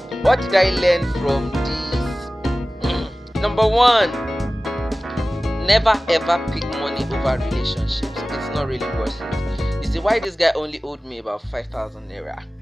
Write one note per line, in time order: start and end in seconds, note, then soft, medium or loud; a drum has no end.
0.00 3.32 B2 medium
0.00 3.32 D#3 medium
0.00 1.24 F3 medium
0.00 3.32 G#3 medium
0.00 1.24 A#3 medium
0.00 1.24 B3 medium
0.00 1.24 D#4 medium
0.00 3.32 F4 medium
0.12 0.33 B3 medium
0.12 0.33 F4 medium
0.12 0.32 A#4 medium
0.24 0.44 B1 loud
0.24 0.38 B4 loud
0.24 closed hi-hat medium
0.38 0.59 B3 medium
0.38 0.59 F4 medium
0.38 0.58 A#4 medium
0.38 0.51 C#5 loud
0.50 0.64 G4 medium
0.50 closed hi-hat medium
0.63 0.80 B3 medium
0.63 0.80 F4 medium
0.63 0.76 G#4 loud
0.63 0.79 A#4 medium
0.63 kick medium
0.77 0.89 B4 loud
0.77 snare loud
0.77 closed hi-hat medium
0.90 1.03 C#5 loud
1.02 1.12 B1 medium
1.02 1.29 B4 medium
1.02 kick loud
1.02 open hi-hat medium
1.15 1.25 C2 medium
1.15 1.29 B3 medium
1.15 1.28 F4 medium
1.15 1.27 A#4 medium
1.15 snare soft
1.28 1.46 C#2 loud
1.28 1.47 B3 loud
1.28 1.41 F4 medium
1.28 1.46 F4 loud
1.28 1.68 G#4 medium
1.28 1.46 A#4 loud
1.28 kick medium
1.28 snare medium
1.28 crash medium
1.53 1.72 C#2 loud
1.53 2.28 F3 medium
1.53 2.28 A#3 medium
1.53 1.71 B3 medium
1.53 2.28 B3 medium
1.53 2.28 D#4 medium
1.53 1.72 F4 loud
1.53 1.68 F4 loud
1.53 1.72 A#4 loud
1.53 kick loud
1.53 snare loud
1.68 2.07 F4 medium
1.92 2.11 C#2 loud
1.92 2.11 B3 loud
1.92 2.05 F4 loud
1.92 2.11 F4 loud
1.92 2.10 B4 loud
1.92 kick loud
1.92 snare loud
2.06 2.54 G#4 medium
2.44 2.62 C#2 loud
2.44 2.63 B3 loud
2.44 2.58 F4 loud
2.44 2.63 F4 loud
2.44 2.62 A#4 medium
2.44 kick loud
2.44 snare loud
2.83 3.01 C#2 loud
2.83 3.02 B3 loud
2.83 2.96 F4 loud
2.83 3.02 F4 loud
2.83 3.01 A#4 loud
2.83 kick loud
2.83 snare loud
2.83 crash medium
3.35 3.55 A1 loud
3.35 7.48 A3 medium
3.35 10.25 C#4 medium
3.35 3.56 E4 loud
3.35 3.56 G#4 loud
3.35 7.48 G#4 medium
3.35 3.57 C#5 loud
3.35 kick medium
3.35 closed hi-hat medium
3.62 3.72 A1 loud
3.62 kick loud
3.62 closed hi-hat medium
3.75 snare soft
3.87 3.93 E4 soft
3.87 3.94 G#4 soft
3.87 snare loud
3.87 closed hi-hat medium
3.99 4.09 B3 medium
3.99 4.09 C#4 medium
3.99 4.09 E4 medium
3.99 4.23 E4 medium
3.99 4.09 F#4 medium
3.99 4.22 G#4 medium
3.99 4.22 C#5 medium
4.13 4.48 B3 loud
4.13 4.48 C#4 loud
4.13 4.48 E4 medium
4.13 4.49 G#4 loud
4.13 snare soft
4.13 closed hi-hat medium
4.28 4.44 E4 soft
4.28 4.44 G#4 soft
4.28 4.43 C#5 medium
4.40 4.59 G#1 loud
4.40 closed hi-hat medium
4.65 4.91 B3 loud
4.65 4.91 C#4 medium
4.65 4.92 E4 loud
4.65 4.86 E4 medium
4.65 4.92 G#4 loud
4.65 4.87 G#4 medium
4.65 4.87 C#5 medium
4.65 closed hi-hat medium
4.78 kick medium
4.92 snare loud
4.92 closed hi-hat medium
5.03 5.21 B3 medium
5.03 5.22 C#4 medium
5.03 5.22 E4 medium
5.03 5.22 F#4 loud
5.17 5.27 G#1 medium
5.17 5.38 E4 medium
5.17 5.39 G#4 loud
5.17 5.39 C#5 loud
5.17 kick medium
5.17 open hi-hat medium
5.30 5.43 G#1 medium
5.30 5.36 E4 soft
5.30 5.37 G#4 soft
5.30 snare soft
5.43 5.63 A1 loud
5.43 5.64 E4 medium
5.43 5.64 G#4 loud
5.43 5.65 C#5 loud
5.43 kick loud
5.43 closed hi-hat medium
5.69 5.79 A1 medium
5.69 kick loud
5.69 closed hi-hat loud
5.83 snare soft
5.94 6.01 E4 soft
5.94 6.02 B4 soft
5.94 snare loud
5.94 closed hi-hat medium
6.07 6.17 B3 medium
6.07 6.17 C#4 medium
6.07 6.17 E4 medium
6.07 6.30 E4 medium
6.07 6.17 G#4 loud
6.07 6.30 G#4 medium
6.07 6.29 C#5 medium
6.21 6.56 B3 loud
6.21 6.56 C#4 loud
6.21 6.57 E4 loud
6.21 6.57 G#4 loud
6.21 closed hi-hat medium
6.35 6.52 E4 medium
6.35 6.52 G#4 medium
6.35 6.51 C#5 medium
6.47 6.67 G#1 medium
6.47 closed hi-hat medium
6.61 6.83 E4 medium
6.61 6.82 G#4 medium
6.61 6.82 C#5 medium
6.72 6.99 B3 loud
6.72 6.99 C#4 medium
6.72 7.00 E4 loud
6.72 7.00 G#4 loud
6.72 closed hi-hat medium
6.86 7.04 E4 medium
6.86 7.03 G#4 medium
6.86 7.02 C#5 medium
6.99 7.19 A1 medium
6.99 snare loud
6.99 closed hi-hat medium
7.11 7.29 B3 medium
7.11 7.30 C#4 medium
7.11 7.30 E4 medium
7.11 7.34 E4 medium
7.11 7.30 F#4 loud
7.11 7.34 G#4 medium
7.11 7.34 C#5 medium
7.11 kick medium
7.25 7.35 C#2 medium
7.25 kick medium
7.25 open hi-hat medium
7.38 7.44 E4 soft
7.38 7.51 E4 soft
7.38 7.45 G#4 soft
7.38 7.52 G#4 medium
7.38 7.53 D#5 medium
7.38 kick loud
7.38 snare soft
7.51 7.71 G#1 loud
7.51 10.25 F#3 medium
7.51 7.72 F#4 loud
7.51 10.25 A#4 medium
7.51 7.72 A#4 loud
7.51 7.73 C#5 loud
7.51 kick medium
7.51 closed hi-hat medium
7.77 7.87 G#1 medium
7.77 kick medium
7.77 closed hi-hat medium
7.90 snare soft
8.03 8.09 D#4 soft
8.03 8.10 F#4 soft
8.03 snare loud
8.03 closed hi-hat medium
8.16 8.25 A#3 medium
8.16 8.25 C#4 medium
8.16 8.25 D#4 medium
8.16 8.38 F#4 medium
8.16 8.26 G#4 medium
8.16 8.38 A#4 medium
8.16 8.37 C#5 medium
8.29 8.64 A#3 loud
8.29 8.65 C#4 loud
8.29 8.65 D#4 loud
8.29 8.65 F#4 loud
8.29 snare soft
8.29 closed hi-hat medium
8.42 8.59 F#4 soft
8.42 8.59 A#4 medium
8.42 8.58 C#5 medium
8.55 8.75 F#1 loud
8.55 closed hi-hat medium
8.80 9.07 A#3 loud
8.80 9.08 C#4 medium
8.80 9.08 D#4 loud
8.80 9.02 F#4 loud
8.80 9.08 F#4 loud
8.80 9.02 A#4 loud
8.80 9.02 C#5 loud
8.80 closed hi-hat medium
8.93 kick medium
9.07 snare loud
9.07 closed hi-hat medium
9.20 9.37 A#3 medium
9.20 9.38 C#4 medium
9.20 9.38 D#4 medium
9.20 9.38 F#4 loud
9.32 9.46 F#1 medium
9.32 9.53 F#4 medium
9.32 9.54 A#4 medium
9.32 9.54 C#5 loud
9.32 kick medium
9.32 open hi-hat medium
9.45 9.56 G1 medium
9.45 9.52 D#4 soft
9.45 9.53 F#4 soft
9.45 snare soft
9.58 9.78 G#1 loud
9.58 9.79 F#4 medium
9.58 9.80 A#4 loud
9.58 9.81 C#5 loud
9.58 kick loud
9.58 closed hi-hat medium
9.72 closed hi-hat medium
9.84 9.94 G#1 loud
9.84 kick medium
9.84 closed hi-hat medium
9.98 snare soft
10.10 10.16 D#4 soft
10.10 10.17 F4 soft
10.10 snare loud
10.10 closed hi-hat medium
10.22 10.25 A#3 medium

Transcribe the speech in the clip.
what did I learn from this? Number one, never ever pick money over relationships. It's not really worth it. You see, why this guy only owed me about 5,000 naira?